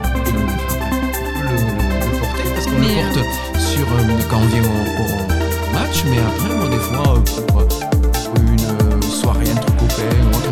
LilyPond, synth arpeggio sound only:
\new Staff \with { instrumentName = "Synth arpeggio sound" } { \time 4/4 \key d \minor \tempo 4 = 137 c'16 c'16 g'16 c'16 e'16 g'16 c16 g'16 c'16 c'16 g'16 d'16 c'16 c'16 c16 g'16 | c'16 c'16 g'16 c'16 e'16 g'16 c16 g'16 c'16 c'16 g'16 d'16 c'16 c'16 c16 g'16 | e'16 e'16 bes'16 e'16 g'16 bes'16 e16 bes'16 e'16 e'16 bes'16 e'16 e'16 e'16 e16 bes'16 | e'16 e'16 bes'16 e'16 g'16 bes'16 e16 bes'16 e'16 e'16 bes16 a'16 g'16 a'16 e'16 e''16 |
d'16 d'16 a'16 d'16 f'16 a'16 d16 a'16 d'16 d'16 a'16 e'16 d'16 d'16 d16 a'16 | d'16 d'16 a'16 d'16 f'16 a'16 d16 a'16 d'16 d'16 a'16 e'16 d'16 d'16 d16 a'16 | }